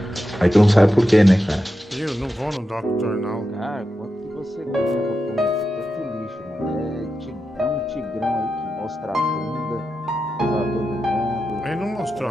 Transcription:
grand piano
Already playing: B2 F#3 A#3 D#4
2.83 G#2 G#3 B3 F#4
4.66 C#3 B3
4.73 D#4 C#5
4.78 F4
5.38 D#5
6.59 D#2 D#3 C4 G4
7.59 D#5
8.22 G5
9.13 D#3 A#3 D#4 C6
10.08 A#5
10.39 D2 C3 G#3 F4 G#5
11.04 G5
11.99 F5

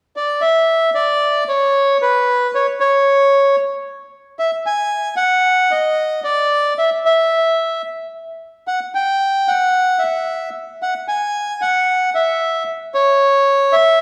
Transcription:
bandoneon
0.16 D5
0.41 E5
0.95 D5
1.49 C#5
2.02 B4
2.55 C#5
2.80 C#5
4.39 E5
4.66 G#5
5.17 F#5
5.71 D#5
6.24 D5
6.78 E5
7.05 E5
8.68 F#5
8.95 G5
9.48 F#5
9.99 E5
10.82 F#5
11.08 G#5
11.61 F#5
12.15 E5
12.94 C#5
13.73 E5

